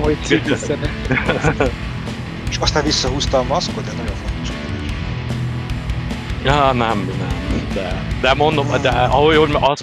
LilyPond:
<<
  \new Staff \with { instrumentName = "Distorted electric guitar" } { \clef bass \time 4/4 \key d \dorian \tempo 4 = 149 <e, b, e>8 <e, b,>16 <e, b,>16 <e, b,>8 <e, b,>16 <e, b,>16 <d a d'>8 <d a>16 <d a>16 <a, e a>8 <a, e>16 <a, e>16 | <e, b, e>8 <e, b,>16 <e, b,>16 <e, b,>8 <e, b,>16 <e, b,>16 <e, b,>8 <e, b,>16 <e, b,>16 <e, b, e>8 <e, b,>16 <e, b,>16 | <e, b, e>8 <e, b,>16 <e, b,>16 <e, b,>8 <e, b,>16 <e, b,>16 <e, b,>8 <e, b,>16 <e, b,>16 <d a d'>8 <d a>16 <d a>16 | <e, b, e>8 <e, b,>16 <e, b,>16 <e, b,>8 <e, b,>16 <e, b,>16 <e, b,>8 <e, b,>16 <e, b,>16 <e, b, e>8 <e, b,>16 <e, b,>16 |
<e, b, e>8 <e, b,>16 <e, b,>16 <e, b,>8 <e, b,>16 <e, b,>16 <d a d'>8 <d a>16 <d a>16 <a, e a>8 <a, e>16 <a, e>16 | <e, b, e>8 <e, b,>16 <e, b,>16 <e, b,>8 <e, b,>16 <e, b,>16 <e, b,>8 <e, b,>16 <e, b,>16 <e, b, e>8 <e, b,>16 b,16 | }
  \new Staff \with { instrumentName = "Distorted electric guitar" } { \clef bass \time 4/4 \key d \dorian <e, b, e>8 <e, b,>16 <e, b,>16 <e, b,>8 <e, b,>16 <e, b,>16 <d a d'>8 <d a>16 <d a>16 <a, e a>8 <a, e>16 <a, e>16 | <e, b, e>8 <e, b,>16 <e, b,>16 <e, b,>8 <e, b,>16 <e, b,>16 <e, b,>8 <e, b,>16 <e, b,>16 <e, b, e>8 <e, b,>16 <e, b,>16 | <e, b, e>8 <e, b,>16 <e, b,>16 <e, b,>8 <e, b,>16 <e, b,>16 <e, b,>8 <e, b,>16 <e, b,>16 <d a d'>8 <d a>16 <d a>16 | <e, b, e>8 <e, b,>16 <e, b,>16 <e, b,>8 <e, b,>16 <e, b,>16 <e, b,>8 <e, b,>16 <e, b,>16 <e, b, e>8 <e, b,>16 <e, b,>16 |
<e, b, e>8 <e, b,>16 <e, b,>16 <e, b,>8 <e, b,>16 <e, b,>16 <d a d'>8 <d a>16 <d a>16 <a, e a>8 <a, e>16 <a, e>16 | <e, b, e>8 <e, b,>16 <e, b,>16 <e, b,>8 <e, b,>16 <e, b,>16 <e, b,>8 <e, b,>16 <e, b,>16 <e, b, e>8 <e, b,>16 <e, b,>16 | }
  \new Staff \with { instrumentName = "Distorted electric guitar" } { \clef bass \time 4/4 \key d \dorian <e, b, e>8 <e, b, e>8 <e, b, e>8 <e, b, e>8 <d a d'>8 <d a d'>8 <a, e a>8 <a, e a>8 | <e, b, e>8 <e, b, e>8 <e, b, e>8 <e, b, e>8 <e, b, e>8 <e, b, e>8 <e, b, e>8 <e, b, e>8 | <e, b, e>8 <e, b, e>8 <e, b, e>8 <e, b, e>8 <e, b, e>8 <e, b, e>8 <d a d'>8 <d a d'>8 | <e, b, e>8 <e, b, e>8 <e, b, e>8 <e, b, e>8 <e, b, e>8 <e, b, e>8 <e, b, e>8 <e, b, e>8 |
<e, b, e>8 <e, b, e>8 <e, b, e>8 <e, b, e>8 <d a d'>8 <d a d'>8 <a, e a>8 <a, e a>8 | <e, b, e>8 <e, b, e>8 <e, b, e>8 <e, b, e>8 <e, b, e>8 <e, b, e>8 <e, b, e>8 <e, b, e>8 | }
  \new Staff \with { instrumentName = "Picked electric bass" } { \clef bass \time 4/4 \key d \dorian e,,8 e,,8 e,,8 e,,8 d,8 d,8 a,,8 d,8 | e,,8 e,,8 e,,8 e,,8 e,,8 e,8 e,,8 e,,8 | e,,8 e,,8 e,,8 e,,8 e,,8 e,8 d,8 d,8 | e,,8 e,,8 e,,8 e,,8 e,,8 e,8 e,,8 e,,8 |
e,,8 e,,8 e,,8 cis,8 d,8 gis,,8 a,,8 d,8 | e,,8 e,,8 e,,8 e,,8 e,,8 e,8 e,,8 e,,8 | }
  \new DrumStaff \with { instrumentName = "Drums" } \drummode { \time 4/4 <hho bd>4 <hho sn>4 <hho bd>8 bd8 <hho sn>8 bd8 | <hho bd>4 <hho sn>4 <hho bd>8 bd8 <hho sn>8 bd8 | <hho bd>4 <hho sn>8 sn8 <hho bd>8 bd8 sn8 toml16 tomfh16 | <cymc bd>4 <hho sn>4 <hho bd>8 bd8 <hho sn>8 bd8 |
<hho bd>4 <hho sn>8 sn8 <hho bd>8 bd8 <hho sn>8 bd8 | <hho bd>4 <hho sn>8 sn8 <hho bd>8 bd8 <hho sn>8 bd8 | }
>>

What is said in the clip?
hogy És aztán visszahúzta a maszkot? Ez nagyon fontos kérdés. Ja, nem, nem, de, de mondom, hmm. de ahogy azt